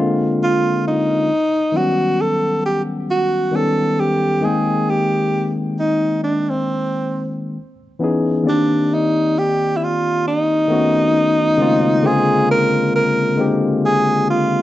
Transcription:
Already playing: D3 G#3 A#3 C4 F4
0.43 F4
0.88 D#4
1.72 D#3 F#3 B3 C#4
1.76 G3 F#4 F#5
2.21 A4
2.66 G4
3.11 F#4
3.51 D#3 G3 B3 C#4
3.56 A4
4.00 G4
4.41 D#3 G#3 A#3 C4 G#4
4.46 G5
4.90 G4
5.79 D#4
6.24 D4
6.50 C4
7.99 E3 B3 C#4 D#4
8.04 G#4
8.44 D#3 A#3 C4 D5
8.48 D4 G4
8.94 D#4
9.39 G4
9.77 E4
9.84 F4
10.27 D#4
10.68 D#3 A3 B3 C#4
10.72 F#4
11.57 C#3 G#3 A#3 C4
11.62 F4
12.02 D3 G#3 A#3 C4
12.06 F4 G#4
12.51 A#4
12.96 A#4
13.36 D3 G#3 A#3 C4
13.41 G4
13.86 G#4
14.30 F4

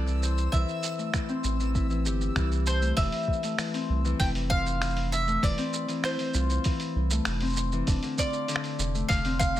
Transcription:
Already playing: C2 C4 E4 A4 C5 D5 E6
0.06 E3, shaker
0.22 C5, shaker
0.38 shaker
0.52 C2 E3 E5, kick, shaker
0.68 shaker
0.83 shaker
0.98 A3, shaker
1.14 E3, finger snap, kick, shaker
1.29 C4, shaker
1.44 A1, shaker
1.60 E3, shaker
1.75 E4, kick, shaker
1.90 E3, shaker
2.05 G1 G4, shaker
2.21 shaker
2.36 C2 E3, finger snap, kick, shaker
2.52 shaker
2.66 C5, shaker
2.82 A3, shaker
2.97 F1 E3 E5, kick, open hi-hat, shaker
3.12 open hi-hat, shaker
3.23 shaker
3.28 kick
3.33 shaker
3.43 A3, open hi-hat, shaker
3.58 E3, finger snap, open hi-hat, shaker
3.74 C4, open hi-hat, shaker
3.90 C2
4.05 E3, shaker
4.20 F1 E4 G5, kick, open hi-hat, shaker
4.35 E3, open hi-hat, shaker
4.50 F4 F5, kick
4.66 shaker
4.82 E3, finger snap, open hi-hat, shaker
4.90 shaker
4.97 open hi-hat
5.12 E5, shaker
5.27 A3, shaker
5.43 F1 E3 D5, kick, open hi-hat, shaker
5.58 C4, open hi-hat, shaker
5.73 shaker
5.88 E3, open hi-hat, shaker
6.03 E4 C5, finger snap, open hi-hat, shaker
6.19 E3, open hi-hat, shaker
6.34 C2 F4, shaker
6.50 shaker
6.64 E3, kick, open hi-hat, shaker
6.80 open hi-hat, shaker
6.96 C2
7.10 A3, shaker
7.25 F1 E3, finger snap, open hi-hat, shaker
7.41 C4, open hi-hat, shaker
7.44 shaker
7.47 shaker
7.49 shaker
7.52 shaker
7.54 shaker
7.56 shaker
7.72 E3, shaker
7.87 F1 D4, kick, open hi-hat, shaker
8.03 D3, open hi-hat, shaker
8.18 F4 D5, kick, shaker
8.33 shaker
8.48 D3, open hi-hat, shaker
8.56 finger snap
8.64 open hi-hat, shaker
8.79 F1, shaker
8.95 A3, shaker
9.09 F1 D3 F5, kick, open hi-hat, shaker
9.25 C4, open hi-hat, shaker
9.39 F5, kick, shaker
9.56 D3, shaker

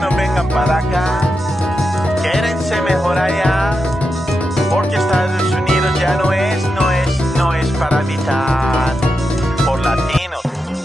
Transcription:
Already playing: A4 G#5
0.10 B1 B2 F#3 A3 D#4 A4 B4 D#5, pandeiro
0.25 A4 B4 D#5, pandeiro
0.34 G#5, pandeiro
0.38 F#5, muted cavaquinho stroke
0.50 F#3 A3 D#4 A4 B4 D#5, pandeiro
0.66 B1 F#2, pandeiro
0.81 F#3 A3 D#4 A4 B4 D#5, pandeiro
0.93 F#5, muted cavaquinho stroke, pandeiro
1.06 A4 B4 D#5 A5, pandeiro
1.22 F#2 B2 F#3 A3 D#4 A4 B4 D#5, pandeiro
1.37 A4 B4 D#5, pandeiro
1.44 A5
1.48 D#4 A4 B4 D#5 G#5, pandeiro
1.61 F#3 A3 D#4 A4 B4 D#5, pandeiro
1.78 F#2, pandeiro
1.93 F#3 A3 D#4 A4 B4 D#5, pandeiro
2.04 D#4 A4 B4 D#5, pandeiro
2.17 A4 B4 D#5 E5, pandeiro
2.33 E2 E3 B3 D#4 E4 G#4 B4 D#5, pandeiro
2.48 G#4 B4 D#5, pandeiro
2.60 D#5, muted cavaquinho stroke, pandeiro
2.72 B3 D#4 G#4 B4 C#5 D#5, pandeiro
2.89 E2 B2, pandeiro
3.03 B3 D#4 G#4 B4 D#5, pandeiro
3.16 D#5, muted cavaquinho stroke, pandeiro
3.29 G#4 B4 D#5 E5, pandeiro
3.45 B1 E3 E4 G#4 B4 D#5, pandeiro
3.59 B3 G#4 B4 D#5, pandeiro
3.71 E4 G#4 B4 D#5, pandeiro
3.84 G#4 B4 D#5, pandeiro
4.01 E2 B2 B3 D#4 G#4, pandeiro
4.15 G#4 B4 D#5, pandeiro
4.27 F#2 B3 D#4 E4 G#4 B4 D#5, pandeiro
4.40 G#4 B4 D#5, pandeiro
4.56 G2 G3 B3 D4 F#4 G4 B4 D5 F#5, pandeiro
4.71 B3 D4 F#4 G4 B4 F#5, pandeiro
4.83 muted cavaquinho stroke, pandeiro
4.95 B3 D4 F#4 G4 B4 F#5, pandeiro
5.12 G2 D3 F#5, pandeiro
5.27 G4 B4 F#5, pandeiro
5.39 B3 D4 F#4 E5, muted cavaquinho stroke, pandeiro
5.51 G4 B4 F#5, pandeiro
5.67 D2 G3 B3 D4 F#4 G4 B4 E5 F#5, pandeiro
5.82 G4 B4 F#5, pandeiro
5.95 D4 G4 B4 D5 F#5, pandeiro
6.07 B3 D4 F#4 G4 B4 F#5, pandeiro
6.23 G2 D3, pandeiro
6.38 B3 D4 F#4 G4 B4 F#5, pandeiro
6.50 D4 G4 B4 F#5, pandeiro
6.63 G3 B3 E4 G4 B4 F#5, pandeiro
6.79 C2 C3 E4 B4 C5 E5, pandeiro
6.94 B4 C5 E5, pandeiro
7.06 D5, pandeiro
7.19 G3 B3 E4 B4 C5 E5, pandeiro
7.35 C2 G2 E5, pandeiro
7.50 B4 C5 E5, pandeiro
7.62 G3 B3 E4, muted cavaquinho stroke, pandeiro
7.74 B4 C5 E5, pandeiro
7.90 G2 C3 G3 B3 E4 B4 C5 E5, pandeiro
8.06 B4 C5 E5, pandeiro
8.18 E4 B4 C5 E5, pandeiro
8.30 G3 B3 E4 B4 C5 E5, pandeiro
8.47 B1 G2, pandeiro
8.61 G3 B3 E4 B4 C5 E5, pandeiro
8.73 E4 B4 C5 D5 E5, pandeiro
8.85 B4 C5 E5, pandeiro
9.02 A#1 A#2 F#3 C#4 E4 F#4 A#4 C#5 E5, pandeiro
9.17 F#3 C#4 E4 A#4 C#5 E5, pandeiro
9.29 F#3 C#4 E4, muted cavaquinho stroke, pandeiro
9.42 A#4 C#5 E5, pandeiro
9.58 A#1 A#2 E5, pandeiro
9.73 F#3 C#4 E4 A#4 C#5 E5, pandeiro
9.83 D#5, muted cavaquinho stroke, pandeiro
9.97 A#4 C#5 E5, pandeiro
10.13 C#2 F#4 A#4 D#5

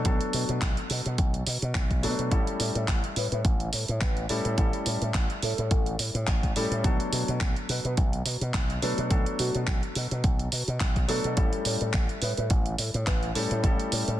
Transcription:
0.05 B1 F#3 A3 B3 D4 A4, kick, closed hi-hat
0.21 closed hi-hat
0.33 B2, open hi-hat
0.49 B2, closed hi-hat
0.62 B1, kick, clap, closed hi-hat
0.77 closed hi-hat
0.90 B2, open hi-hat
1.06 B2, closed hi-hat
1.18 B1, kick, closed hi-hat
1.34 closed hi-hat
1.47 B2, open hi-hat
1.62 B2, closed hi-hat
1.75 B1, kick, clap, closed hi-hat
1.91 kick, closed hi-hat
2.03 B2 F#3 A3 B3 D4 A4, open hi-hat
2.19 B2, closed hi-hat
2.30 A1 G3 A3 C#4 E4 A4, kick, closed hi-hat
2.47 closed hi-hat
2.60 A2, open hi-hat
2.75 A2, closed hi-hat
2.88 A1, kick, clap, closed hi-hat
3.04 closed hi-hat
3.16 A2 B4, open hi-hat
3.32 A2 B4, closed hi-hat
3.45 A1, kick, closed hi-hat
3.60 closed hi-hat
3.73 A2, open hi-hat
3.88 A2, closed hi-hat
4.01 A1 B4, kick, clap, closed hi-hat
4.17 closed hi-hat
4.29 A2 G3 A3 C#4 E4 A4, open hi-hat
4.45 A2, closed hi-hat
4.57 A1 G3 A3 C#4 E4 A4, kick, closed hi-hat
4.73 closed hi-hat
4.86 A2, open hi-hat
5.02 A2, closed hi-hat
5.14 A1, kick, clap, closed hi-hat
5.30 closed hi-hat
5.43 A2 A4, open hi-hat
5.58 A2, closed hi-hat
5.71 A1, kick, closed hi-hat
5.86 closed hi-hat
5.99 A2, open hi-hat
6.15 A2, closed hi-hat
6.27 A1, kick, clap, closed hi-hat
6.43 kick, closed hi-hat
6.56 A2 G3 A3 C#4 E4 A4, open hi-hat
6.71 A2, closed hi-hat
6.83 B1 F#3 A3 B3 D4 A4, kick, closed hi-hat
7.00 closed hi-hat
7.13 B2, open hi-hat
7.28 B2, closed hi-hat
7.41 B1, kick, clap, closed hi-hat
7.56 closed hi-hat
7.69 B2 B4, open hi-hat
7.85 B2 B4, closed hi-hat
7.97 B1, kick, closed hi-hat
8.13 closed hi-hat
8.26 B2, open hi-hat
8.41 B2, closed hi-hat
8.54 B1, kick, clap, closed hi-hat
8.70 closed hi-hat
8.82 B2 F#3 A3 B3 D4 A4 B4, open hi-hat
8.98 B2, closed hi-hat
9.10 B1 F#3 A3 B3 D4 A4, kick, closed hi-hat
9.26 closed hi-hat
9.39 B2 F#4, open hi-hat
9.55 B2, closed hi-hat
9.67 B1, kick, clap, closed hi-hat
9.83 closed hi-hat
9.95 B2, open hi-hat
10.11 B2, closed hi-hat
10.24 B1, kick, closed hi-hat
10.39 closed hi-hat
10.52 B2, open hi-hat
10.68 B2, closed hi-hat
10.80 B1, kick, clap, closed hi-hat
10.96 kick, closed hi-hat
11.08 B2 F#3 A3 B3 D4 A4, open hi-hat
11.24 B2 A4, closed hi-hat
11.36 A1 G3 A3 C#4 E4 A4, kick, closed hi-hat
11.53 closed hi-hat
11.65 A2, open hi-hat
11.81 A2, closed hi-hat
11.93 A1, kick, clap, closed hi-hat
12.09 closed hi-hat
12.22 A2 B4, open hi-hat
12.37 A2 B4, closed hi-hat
12.50 A1, kick, closed hi-hat
12.66 closed hi-hat
12.78 A2, open hi-hat
12.94 A2, closed hi-hat
13.06 A1 B4, kick, clap, closed hi-hat
13.23 closed hi-hat
13.35 A2 G3 A3 C#4 E4 A4, open hi-hat
13.51 A2, closed hi-hat
13.63 A1 G3 A3 C#4 E4 A4, kick, closed hi-hat
13.80 closed hi-hat
13.92 A2, open hi-hat
14.08 A2, closed hi-hat

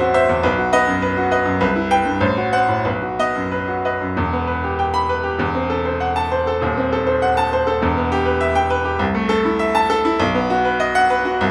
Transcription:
Already playing: A1 E2 C4 C5 E5
0.00 F#4
0.14 C5 E5
0.29 E2
0.43 B1 B4
0.58 F#4
0.72 B3 B4 D#5
0.87 F#2
1.02 B4
1.17 F#4
1.31 B4 D#5
1.45 F#2
1.61 C2 B4
1.75 E4
1.91 B4 G5
2.05 G2
2.21 A1 C5
2.37 F#4
2.52 C5 F#5
2.68 A2
2.85 B1 B4
3.02 F#4
3.19 B3 B4 D#5
3.35 F#2
3.51 B4
3.68 F#4
3.85 B4 D#5
4.01 F#2
4.16 E1 E2
4.33 B3
4.47 B4
4.64 G4
4.79 G5
4.94 B5
5.09 B4
5.23 G4
5.38 E1 E2
5.54 C4
5.70 A4
5.85 C5
6.00 F#5
6.16 A5
6.32 C5
6.47 A4
6.61 D#1 D#2
6.78 C4
6.92 A4
7.07 C5
7.22 F#5
7.37 A5
7.53 C5
7.67 A4
7.81 E1 E2
7.97 B3
8.12 G4
8.26 B4
8.41 E5
8.55 G5
8.70 B4
8.85 G4
8.99 C2
9.15 A3
9.29 A4
9.45 E4
9.59 E5
9.75 A5
9.90 A4
10.05 E4
10.20 B1
10.35 B3
10.50 F#4
10.65 B4
10.80 D#5
10.95 F#5
11.10 B4
11.25 F#4
11.41 C2

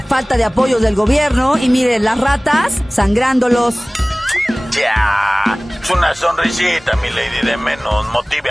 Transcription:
0.10 crash
0.34 kick
0.59 snare, crash
0.83 kick
1.07 kick, crash
1.31 kick
1.54 snare, crash
2.03 crash
2.28 kick
2.52 snare, crash
2.77 kick
3.01 kick, open hi-hat
3.26 open hi-hat
3.51 snare, open hi-hat
3.75 open hi-hat
3.99 kick, open hi-hat
4.24 open hi-hat
4.48 snare, open hi-hat
4.72 open hi-hat
4.96 kick, open hi-hat
5.20 open hi-hat
5.45 snare, open hi-hat
5.70 open hi-hat
5.94 kick, open hi-hat
6.20 open hi-hat
6.44 snare, open hi-hat
6.69 open hi-hat
6.93 kick, open hi-hat
7.18 open hi-hat
7.42 snare, open hi-hat
7.67 open hi-hat
7.91 kick, open hi-hat
8.16 open hi-hat

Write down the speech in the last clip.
falta de apoyos del gobierno y mire, las ratas sangrándolos. Ya, es una sonrisita, mi lady, de menos. Motive